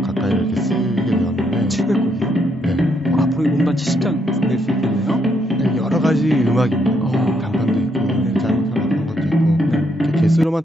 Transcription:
Already playing: C3 G3
0.17 C3 G3
0.31 C3 A3
0.57 C3 G3
0.71 C3 G3
0.97 C3 G3
1.12 C3 A3
1.38 C3 G3
1.53 C3 G3
1.79 C3 G3
1.95 C3 A3
2.22 C3 G3
2.36 F2 C3
2.64 F2 C3
2.79 F2 D3
3.05 F2 C3
3.19 F2 C3
3.45 F2 C3
3.60 F2 D3
3.87 F2 C3
4.01 C3 G3
4.28 C3 G3
4.42 C3 A3
4.68 C3 G3
4.83 C3 G3
5.10 C3 G3
5.24 C3 A3
5.50 C3 G3
5.65 C3 G3
5.91 C3 G3
6.04 C3 A3
6.31 C3 G3
6.47 C3 G3
6.72 C3 G3
6.86 C3 A3
7.14 C3 G3
7.27 C3 G3
7.54 C3 G3
7.68 C3 A3
7.95 C3 G3
8.09 C3 G3
8.36 C3 G3
8.49 C3 A3
8.76 C3 G3
8.91 G2 D3
9.17 G2 D3
9.32 G2 E3
9.60 G2 D3
9.73 G2 D3
10.00 G2 D3
10.14 G2 E3

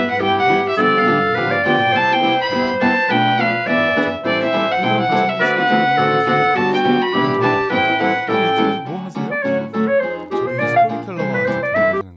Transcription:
Already playing: B4
0.11 F#5
0.18 D2 G3 B3 E4 G4 G5
0.39 F#5
0.50 G3 B3 E4 G4
0.69 E5
0.77 G1 D3 F3 B3 D4 G4 A4
0.81 D5
0.95 B3 D4 G4 F5
1.07 D3 F3 B3 D4 G4
1.34 D2 D3 F3 B3 D4 G4 B4
1.51 D5
1.64 D3 F3 B3 D4 G4 G5
1.92 C2 C3 G3 B3 E4 G4 C5 A5
2.11 B3 E4 G4 G5
2.23 C3 G3 B3 E4 G4
2.41 B5
2.51 G1 C3 G3 B3 E4 G4
2.81 C3 G3 B3 E4 G4 A5
3.08 B1 B2 F3 A3 D4 A4 B4 G5
3.26 A3 D4 A4
3.38 B2 F3 A3 D4 A4 B4 F5
3.66 E2 E3 B3 D4 G#4 B4 D5 E5
3.96 E3 B3 D4 G#4 B4
4.23 A1 E3 G3 C4 E4 A4 C5 D5
4.41 C4 E4 A4 E5
4.52 A1 E3 G3 C4 E4 A4
4.71 F#5
4.81 B1 E3 G3 C4 E4 A4 G5
5.00 F#5
5.10 C2 E3 G3 C4 E4 A4
5.29 E5
5.39 D2 D3 A3 C4 F#4 A4 B4 D5
5.57 C4 F#4 A4 F#5
5.69 D3 A3 C4 F#4 A4
5.97 A1 D3 A3 C4 F#4 A4
6.26 D3 A3 C4 F#4 A4 F#5
6.54 G1 D3 F#3 B3 D4 F#4 G4 A5
6.71 B3 D4 G4 G5
6.84 D3 F#3 B3 D4 G4
7.02 B5
7.12 E1 E3 G3 B3 D4 E4 G4 B4
7.41 E3 G3 B3 D4 E4 G4 B4 A5
7.70 A1 E3 G3 C4 E4 A4 B4 G5
7.87 C4 E4 A4
7.99 E3 G3 C4 E4 A4 F#5
8.27 A1 E3 G3 C#4 E4 A4 G5
8.58 E3 G3 C#4 E4 A4
8.85 D2 D3 F#3 A3 C#4 F#4
9.15 D3 F#3 A3 C#4 F#4
9.31 D5
9.43 A1 D3 F#3 A3 C#4 F#4 C#5
9.60 E4
9.73 D3 F#3 A3 C#4 F#4 A4
9.87 C#5
10.00 F2 F3 C4 D#4 G#4 C5
10.17 D#4
10.30 F3 C4 D#4 G4 G#4
10.46 C5
10.59 A#1 D3 F3 A#3 D4 G#4 D5
10.76 F5
10.89 D3 F3 A#3 D4 G#4
11.16 C2 C3 E3 G3 C4 E4 A4 C5
11.34 B4
11.45 C3 E3 G3 C4 E4 A4 C5
11.63 D5
11.74 G1 C3 E3 G3 C4 E4 A4 E5
11.93 G4

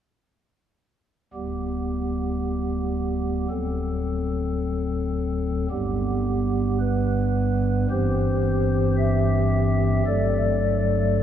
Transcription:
1.33 D1 D2 G3 B3 G4
3.50 D1 D2 F#3 C4 A4
5.70 G1 G2 G3 B3 G4
6.80 B4
7.90 G1 G2 E3 C4 G4 C5
8.98 E5
10.06 G1 G2 F#3 A3 A4 D5

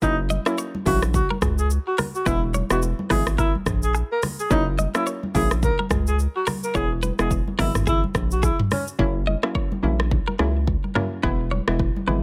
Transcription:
0.02 F#1 F#3 A#3 C#4 D#4 E4, kick, low conga, shaker
0.30 D#5, high conga, shaker
0.46 F#3 A#3 C#4 E4 E5, cross-stick, shaker
0.58 C#5, shaker
0.75 high conga
0.86 A#1 F#3 A#3 C#4 E4 F#4, kick, open hi-hat, high conga, low conga, shaker
1.02 cross-stick, shaker
1.14 F#4, kick, low conga, shaker
1.30 A#4, high conga
1.42 C#2 G#4, kick, cross-stick, mid tom, shaker
1.58 G#4, shaker
1.70 shaker
1.87 F#4
1.98 A#4, cross-stick, open hi-hat, high conga, low conga, shaker
2.15 F#4, shaker
2.26 E1 E3 G#3 B3 E4 B4, kick, low conga, shaker
2.54 C#5, high conga, shaker
2.70 E1 E3 G#3 B3 E4 F#4, cross-stick, shaker
2.82 shaker
2.99 high conga
3.10 G#1 E3 G#3 B3 E4 G#4 B4, kick, cross-stick, open hi-hat, high conga, low conga, shaker
3.27 cross-stick, shaker
3.38 E4 A#4, kick, low conga, shaker
3.55 high conga
3.66 A#1, kick, cross-stick, mid tom, shaker
3.83 G#4, shaker
3.95 G#4, shaker
4.12 A#4
4.23 cross-stick, open hi-hat, high conga, low conga, shaker
4.39 G#4, shaker
4.50 F#1 F#3 A#3 C#4 D#4 E4, kick, low conga, shaker
4.79 D#5, high conga, shaker
4.94 F#3 A#3 C#4 E4 E5, cross-stick, shaker
5.07 C#5, shaker
5.23 high conga
5.34 A#1 F#3 A#3 C#4 E4 G#4, kick, open hi-hat, high conga, low conga, shaker
5.51 cross-stick, shaker
5.63 A#4, kick, low conga, shaker
5.79 A#4, high conga
5.91 C#2 G#4, kick, cross-stick, mid tom, shaker
6.07 G#4, shaker
6.19 shaker
6.36 F#4
6.47 A#4, cross-stick, open hi-hat, high conga, low conga, shaker
6.63 A#4, shaker
6.74 E1 E3 G#3 B3 E4 G#4 C#5, kick, low conga, shaker
7.03 B4, high conga, shaker
7.19 E1 E3 G#3 B3 E4 G#4, cross-stick, shaker
7.31 kick, shaker
7.48 high conga
7.59 G#1 E3 G#3 B3 E4 A#4, kick, cross-stick, open hi-hat, high conga, low conga, shaker
7.75 cross-stick, mid tom, shaker
7.87 E4 G#4, kick, low conga, shaker
8.04 high conga
8.15 A#1, kick, cross-stick, shaker
8.31 F#4, shaker
8.43 E4 G#4, kick, shaker
8.59 mid tom, high conga
8.71 C#4, cross-stick, open hi-hat, high conga, low conga, shaker
8.88 shaker
8.99 F#1 F#3 A#3 C#4 E4, kick, low conga
9.27 D#5, high conga
9.43 F#3 A#3 C#4 E4 E5, cross-stick
9.55 C#5, kick
9.72 high conga
9.83 A#1 F#3 A#3 C#4 E4, high conga, low conga
10.00 cross-stick
10.11 kick, low conga
10.28 A#4, high conga
10.39 C#2 F#3 A#3 C#4 E4 G#4, cross-stick
10.67 kick
10.84 high conga
10.95 F#3 A#3 C#4 E4 A#4, cross-stick, mid tom, high conga, low conga
11.23 E1 E3 G#3 B3 E4 B4, kick, low conga
11.51 C#5, high conga
11.68 E1 E3 G#3 B3 E4, cross-stick
11.79 kick
11.96 high conga
12.07 G#1 E3 G#3 B3 E4 B4, high conga, low conga

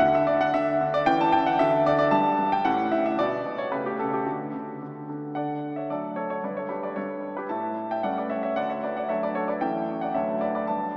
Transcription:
0.00 D3 D4 F#4 F#5
0.15 E5
0.27 D3 D5
0.41 F#5
0.54 D3 E5
0.81 D3
0.94 D5
1.06 E3 C#4 E4 G5
1.21 A5
1.32 E3 G5
1.46 F#5
1.59 D3 D4 F#4 E5
1.86 D3 D5
1.99 D5
2.11 G2 D4 G4 A5
2.39 G2
2.52 G5
2.65 A2 C#4 G4 F#5
2.92 A2 E5
3.06 E5
3.19 B2 B3 F#4 D5
3.45 B2
3.58 C#5
3.72 C#3 A3 G4 B4
3.86 G4
3.99 C#3 A4
4.13 G4
4.25 D3 A3 F#4
4.54 D3
4.82 D3
5.09 D3
5.35 D3 D5 F#5
5.76 C#5 E5
5.90 F#3 A3 D4 A4 D5
6.16 A4 C#5
6.30 A4 C#5
6.44 G2 B4 D5
6.57 A4 C#5
6.69 G4 B4
6.83 B4 D5
6.96 G3 B3 D4 A4 C#5
7.37 G4 B4
7.49 A2 E5 A5
7.91 E5 G5
8.03 G3 A3 C#4 D5 F#5
8.18 B4 D5
8.30 C#5 E5
8.43 C#5 E5
8.56 D2 D5 F#5
8.70 C#5 E5
8.83 B4 D5
8.97 D5 F#5
9.09 F#3 A3 D4 C#5 E5
9.23 B4 D5
9.35 A4 C#5
9.48 B4 D5
9.61 E2 E3 A3 C#4 E5 G5
10.01 D5 F#5
10.14 D2 F#3 A3 D4 C#5 E5
10.41 B4 D5
10.55 B4 D5
10.67 G2 G3 B3 D4 D5 A5

